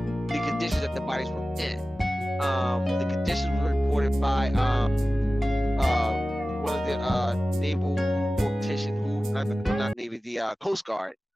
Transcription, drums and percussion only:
0.71 shaker medium
0.92 shaker soft
1.56 shaker medium
1.78 shaker soft
2.21 shaker soft
2.42 shaker medium
3.28 shaker medium
3.92 shaker soft
4.13 shaker medium
4.55 shaker soft
4.98 shaker medium
5.82 shaker medium
6.04 shaker soft
6.67 shaker loud
6.89 shaker soft
7.32 shaker soft
7.53 shaker loud
8.38 shaker loud
8.61 shaker soft
9.24 shaker loud
9.46 shaker soft
9.88 shaker soft

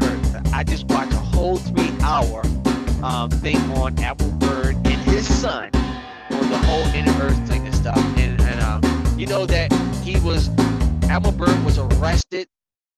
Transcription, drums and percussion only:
0.01 snare medium
0.01 closed hi-hat medium
0.23 kick medium
0.23 closed hi-hat medium
0.45 kick medium
0.45 closed hi-hat medium
0.67 kick medium
0.67 closed hi-hat medium
0.89 snare loud
0.89 closed hi-hat medium
1.01 snare soft
1.11 kick medium
1.11 closed hi-hat medium
1.33 kick loud
1.33 closed hi-hat medium
1.55 closed hi-hat medium
1.77 snare loud
1.77 closed hi-hat medium
2.00 kick loud
2.00 closed hi-hat medium
2.21 kick medium
2.21 closed hi-hat medium
2.43 kick medium
2.43 closed hi-hat medium
2.65 snare loud
2.65 closed hi-hat medium
2.87 kick medium
2.87 closed hi-hat medium
3.09 closed hi-hat medium
3.30 kick medium
3.30 closed hi-hat medium
3.54 snare loud
3.54 closed hi-hat medium
3.75 kick medium
3.75 closed hi-hat medium
3.97 kick medium
3.97 closed hi-hat medium
4.19 kick medium
4.19 closed hi-hat medium
4.41 snare loud
4.41 closed hi-hat medium
4.52 snare soft
4.63 kick medium
4.63 closed hi-hat medium
4.85 kick loud
4.85 snare loud
4.85 crash medium
5.07 kick loud
5.07 snare loud
5.30 kick loud
5.30 snare medium
5.73 kick loud
5.73 snare loud
5.73 crash medium
6.30 snare medium
6.41 snare medium
6.52 snare medium
6.63 kick loud
6.63 crash loud
6.85 kick medium
6.85 closed hi-hat medium
7.06 snare loud
7.06 closed hi-hat medium
7.29 kick loud
7.29 closed hi-hat medium
7.51 kick medium
7.51 closed hi-hat medium
7.72 kick medium
7.72 closed hi-hat medium
7.95 snare loud
7.95 closed hi-hat medium
8.17 kick loud
8.17 closed hi-hat medium
8.39 kick loud
8.39 closed hi-hat medium
8.50 snare soft
8.60 kick medium
8.60 closed hi-hat medium
8.83 snare loud
8.83 closed hi-hat medium
9.05 kick loud
9.05 closed hi-hat medium
9.26 closed hi-hat medium
9.48 kick loud
9.48 closed hi-hat medium
9.70 snare loud
9.70 closed hi-hat medium
9.93 closed hi-hat medium
10.14 kick loud
10.14 closed hi-hat medium
10.36 kick medium
10.36 closed hi-hat medium
10.58 snare loud
10.58 closed hi-hat medium
10.80 kick loud
10.80 closed hi-hat medium
11.02 kick medium
11.02 closed hi-hat medium
11.24 kick medium
11.24 closed hi-hat medium
11.46 snare loud
11.46 closed hi-hat medium
11.69 kick loud
11.69 closed hi-hat medium
11.90 kick loud
11.90 closed hi-hat medium
12.02 snare soft
12.12 kick loud
12.12 closed hi-hat medium

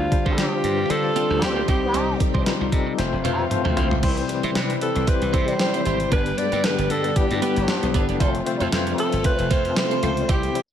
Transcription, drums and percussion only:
0.12 kick medium
0.12 closed hi-hat medium
0.26 kick medium
0.38 snare loud
0.38 closed hi-hat loud
0.64 closed hi-hat medium
0.90 closed hi-hat medium
1.16 closed hi-hat medium
1.42 snare loud
1.42 closed hi-hat medium
1.68 kick loud
1.68 closed hi-hat medium
1.94 closed hi-hat medium
2.20 kick medium
2.20 closed hi-hat medium
2.35 kick medium
2.46 snare medium
2.46 closed hi-hat medium
2.72 kick medium
2.72 closed hi-hat medium
2.98 snare medium
2.98 closed hi-hat medium
3.25 closed hi-hat medium
3.25 high tom medium
3.51 closed hi-hat medium
3.51 mid tom medium
3.65 mid tom medium
3.77 closed hi-hat medium
3.77 floor tom medium
3.91 floor tom medium
4.03 kick loud
4.03 closed hi-hat medium
4.03 crash medium
4.17 closed hi-hat soft
4.29 closed hi-hat medium
4.43 closed hi-hat soft
4.55 snare medium
4.55 closed hi-hat medium
4.70 closed hi-hat medium
4.81 closed hi-hat medium
4.96 closed hi-hat medium
5.07 kick medium
5.07 closed hi-hat medium
5.22 closed hi-hat soft
5.34 kick medium
5.34 closed hi-hat medium
5.48 closed hi-hat soft
5.59 snare loud
5.59 closed hi-hat medium
5.74 closed hi-hat medium
5.85 closed hi-hat medium
6.00 closed hi-hat soft
6.12 kick loud
6.12 closed hi-hat medium
6.26 closed hi-hat soft
6.38 closed hi-hat medium
6.52 closed hi-hat medium
6.64 snare loud
6.64 closed hi-hat loud
6.79 closed hi-hat medium
6.90 closed hi-hat medium
7.04 closed hi-hat medium
7.16 kick medium
7.16 closed hi-hat medium
7.31 closed hi-hat soft
7.42 closed hi-hat medium
7.56 closed hi-hat soft
7.68 snare loud
7.68 closed hi-hat medium
7.83 closed hi-hat medium
7.94 kick medium
7.94 closed hi-hat medium
8.09 closed hi-hat soft
8.20 kick loud
8.20 closed hi-hat medium
8.35 closed hi-hat soft
8.46 closed hi-hat medium
8.60 closed hi-hat medium
8.72 snare loud
8.72 closed hi-hat loud
8.87 closed hi-hat medium
8.98 closed hi-hat medium
9.12 closed hi-hat medium
9.24 kick medium
9.24 closed hi-hat medium
9.39 closed hi-hat soft
9.51 kick medium
9.51 closed hi-hat medium
9.65 closed hi-hat soft
9.76 snare loud
9.76 closed hi-hat medium
9.91 closed hi-hat medium
10.03 closed hi-hat medium
10.17 closed hi-hat soft
10.29 kick loud
10.29 closed hi-hat medium
10.43 closed hi-hat soft
10.55 closed hi-hat medium

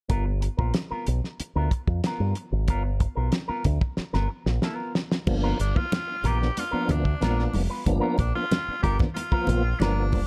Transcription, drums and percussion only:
0.10 kick loud
0.10 closed hi-hat medium
0.42 closed hi-hat medium
0.59 kick medium
0.74 snare medium
0.74 closed hi-hat medium
1.07 closed hi-hat medium
1.24 snare soft
1.40 closed hi-hat loud
1.71 kick medium
1.71 closed hi-hat medium
1.87 kick medium
2.04 snare loud
2.04 closed hi-hat medium
2.35 closed hi-hat medium
2.68 kick medium
2.68 closed hi-hat medium
3.00 kick medium
3.00 closed hi-hat medium
3.32 snare loud
3.32 closed hi-hat medium
3.64 kick medium
3.64 closed hi-hat medium
3.81 kick loud
3.97 snare medium
4.14 snare soft
4.46 snare medium
4.62 snare medium
4.95 snare medium
5.12 snare medium
5.27 kick loud
5.27 crash medium
5.27 muted conga medium
5.59 closed hi-hat medium
5.59 muted conga soft
5.76 kick medium
5.92 snare loud
5.92 closed hi-hat medium
5.92 high conga medium
6.24 closed hi-hat medium
6.24 low conga medium
6.42 snare soft
6.57 closed hi-hat loud
6.57 muted conga medium
6.89 closed hi-hat medium
6.89 low conga medium
7.05 kick medium
7.21 snare loud
7.21 closed hi-hat medium
7.21 high conga medium
7.39 snare soft
7.54 open hi-hat medium
7.54 high conga medium
7.86 kick medium
7.86 closed hi-hat medium
7.86 muted conga medium
8.18 kick medium
8.18 closed hi-hat medium
8.18 muted conga soft
8.51 snare loud
8.51 closed hi-hat medium
8.51 high conga medium
8.84 kick loud
8.84 closed hi-hat medium
8.99 kick loud
8.99 snare soft
8.99 low conga medium
9.16 closed hi-hat loud
9.16 muted conga medium
9.32 kick medium
9.47 closed hi-hat medium
9.47 low conga medium
9.80 snare loud
9.80 closed hi-hat loud
9.80 high conga medium
10.12 kick loud
10.12 open hi-hat medium
10.12 high conga medium

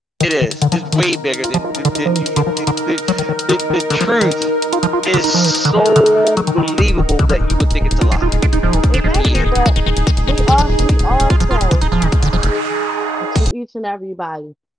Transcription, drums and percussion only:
0.20 closed hi-hat medium
0.31 closed hi-hat medium
0.51 closed hi-hat medium
0.62 closed hi-hat medium
0.72 closed hi-hat medium
0.92 closed hi-hat medium
1.03 closed hi-hat medium
1.13 closed hi-hat medium
1.34 closed hi-hat medium
1.44 closed hi-hat medium
1.54 closed hi-hat medium
1.75 closed hi-hat medium
1.85 closed hi-hat medium
1.95 closed hi-hat medium
2.16 closed hi-hat medium
2.26 closed hi-hat medium
2.36 closed hi-hat medium
2.57 closed hi-hat medium
2.67 closed hi-hat medium
2.77 closed hi-hat medium
2.98 closed hi-hat medium
3.08 closed hi-hat medium
3.18 closed hi-hat medium
3.39 closed hi-hat medium
3.49 closed hi-hat medium
3.60 closed hi-hat medium
3.80 closed hi-hat medium
3.90 closed hi-hat medium
4.01 closed hi-hat medium
4.21 closed hi-hat medium
4.31 closed hi-hat medium
4.42 closed hi-hat medium
4.62 closed hi-hat medium
4.73 closed hi-hat medium
4.83 closed hi-hat medium
5.03 closed hi-hat medium
5.14 closed hi-hat medium
5.24 closed hi-hat medium
5.44 closed hi-hat medium
5.55 closed hi-hat medium
5.65 closed hi-hat medium
5.86 closed hi-hat medium
5.96 closed hi-hat medium
6.06 closed hi-hat medium
6.27 closed hi-hat medium
6.37 closed hi-hat medium
6.47 closed hi-hat medium
6.68 closed hi-hat medium
6.78 kick loud
6.78 closed hi-hat medium
6.88 closed hi-hat medium
7.09 closed hi-hat medium
7.19 kick loud
7.19 closed hi-hat medium
7.29 closed hi-hat medium
7.50 closed hi-hat medium
7.60 kick loud
7.60 closed hi-hat medium
7.70 closed hi-hat medium
7.91 closed hi-hat medium
8.01 kick loud
8.01 closed hi-hat medium
8.12 closed hi-hat medium
8.32 closed hi-hat medium
8.42 kick loud
8.42 closed hi-hat medium
8.53 closed hi-hat medium
8.73 closed hi-hat medium
8.84 kick loud
8.84 closed hi-hat medium
8.94 closed hi-hat medium
9.14 closed hi-hat medium
9.25 kick loud
9.25 closed hi-hat medium
9.35 closed hi-hat medium
9.55 closed hi-hat medium
9.66 kick loud
9.66 closed hi-hat medium
9.76 closed hi-hat medium
9.97 closed hi-hat medium
10.07 kick loud
10.07 closed hi-hat medium
10.17 closed hi-hat medium
10.38 closed hi-hat medium
10.48 kick loud
10.48 closed hi-hat medium
10.58 closed hi-hat medium
10.79 closed hi-hat medium
10.89 kick loud
10.89 closed hi-hat medium
10.99 closed hi-hat medium
11.20 closed hi-hat medium
11.30 kick loud
11.30 closed hi-hat medium
11.40 closed hi-hat medium
11.61 closed hi-hat medium
11.71 kick loud
11.71 closed hi-hat medium
11.81 closed hi-hat medium
12.02 closed hi-hat medium
12.12 kick loud
12.12 closed hi-hat medium
12.23 closed hi-hat medium
12.43 closed hi-hat medium
13.36 kick loud
13.36 closed hi-hat medium
13.36 crash medium
13.46 closed hi-hat medium

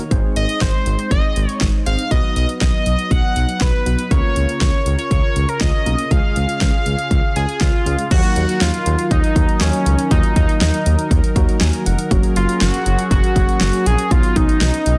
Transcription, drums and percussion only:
0.11 kick loud
0.11 closed hi-hat medium
0.36 closed hi-hat medium
0.49 closed hi-hat soft
0.61 kick loud
0.61 snare loud
0.61 closed hi-hat medium
0.86 closed hi-hat medium
0.99 closed hi-hat soft
1.11 kick loud
1.11 closed hi-hat medium
1.36 closed hi-hat medium
1.49 closed hi-hat soft
1.61 kick loud
1.61 snare loud
1.61 closed hi-hat medium
1.86 closed hi-hat medium
1.99 closed hi-hat medium
2.11 kick loud
2.11 closed hi-hat medium
2.36 closed hi-hat medium
2.49 closed hi-hat soft
2.61 kick loud
2.61 snare loud
2.61 closed hi-hat medium
2.86 closed hi-hat medium
2.99 closed hi-hat soft
3.11 kick loud
3.11 closed hi-hat medium
3.36 closed hi-hat medium
3.49 closed hi-hat soft
3.61 kick loud
3.61 snare loud
3.61 closed hi-hat medium
3.86 closed hi-hat medium
3.99 closed hi-hat medium
4.11 kick loud
4.11 closed hi-hat medium
4.36 closed hi-hat medium
4.49 closed hi-hat soft
4.61 kick loud
4.61 snare loud
4.61 closed hi-hat medium
4.86 closed hi-hat medium
4.99 closed hi-hat soft
5.11 kick loud
5.11 closed hi-hat medium
5.36 closed hi-hat medium
5.49 closed hi-hat soft
5.61 kick loud
5.61 snare loud
5.61 closed hi-hat medium
5.86 closed hi-hat medium
5.99 closed hi-hat medium
6.11 kick loud
6.11 closed hi-hat medium
6.36 closed hi-hat medium
6.49 closed hi-hat soft
6.61 kick loud
6.61 snare loud
6.61 closed hi-hat medium
6.86 closed hi-hat medium
6.99 closed hi-hat soft
7.11 kick loud
7.11 closed hi-hat medium
7.36 closed hi-hat medium
7.49 closed hi-hat soft
7.61 kick loud
7.61 snare loud
7.61 closed hi-hat medium
7.86 closed hi-hat medium
7.99 closed hi-hat medium
8.11 kick loud
8.11 closed hi-hat medium
8.11 crash loud
8.23 closed hi-hat medium
8.36 closed hi-hat medium
8.49 closed hi-hat medium
8.61 snare loud
8.61 closed hi-hat medium
8.74 closed hi-hat medium
8.86 closed hi-hat medium
8.99 closed hi-hat soft
9.11 kick medium
9.11 closed hi-hat medium
9.24 closed hi-hat medium
9.36 kick loud
9.36 closed hi-hat medium
9.49 closed hi-hat soft
9.61 snare loud
9.61 closed hi-hat medium
9.73 closed hi-hat medium
9.86 closed hi-hat medium
9.99 closed hi-hat medium
10.11 kick loud
10.11 closed hi-hat medium
10.23 closed hi-hat medium
10.36 kick loud
10.36 closed hi-hat medium
10.49 closed hi-hat medium
10.61 snare loud
10.61 closed hi-hat medium
10.74 closed hi-hat medium
10.86 closed hi-hat medium
10.99 closed hi-hat soft
11.11 kick medium
11.11 closed hi-hat medium
11.24 closed hi-hat medium
11.36 kick loud
11.36 closed hi-hat medium
11.49 closed hi-hat soft
11.61 snare loud
11.61 closed hi-hat medium
11.73 closed hi-hat medium
11.86 closed hi-hat medium
11.99 closed hi-hat medium
12.11 kick loud
12.11 closed hi-hat medium
12.23 closed hi-hat medium
12.36 closed hi-hat medium
12.49 closed hi-hat medium
12.61 snare loud
12.61 closed hi-hat medium
12.74 closed hi-hat medium
12.86 closed hi-hat medium
12.99 closed hi-hat soft
13.11 kick loud
13.11 closed hi-hat medium
13.24 closed hi-hat soft
13.36 kick loud
13.36 closed hi-hat medium
13.49 closed hi-hat soft
13.61 snare loud
13.61 closed hi-hat medium
13.73 closed hi-hat medium
13.86 closed hi-hat medium
13.99 closed hi-hat medium
14.11 kick loud
14.11 closed hi-hat medium
14.23 closed hi-hat medium
14.36 kick loud
14.36 closed hi-hat medium
14.49 closed hi-hat medium
14.61 snare loud
14.61 closed hi-hat medium
14.74 closed hi-hat medium
14.86 closed hi-hat medium

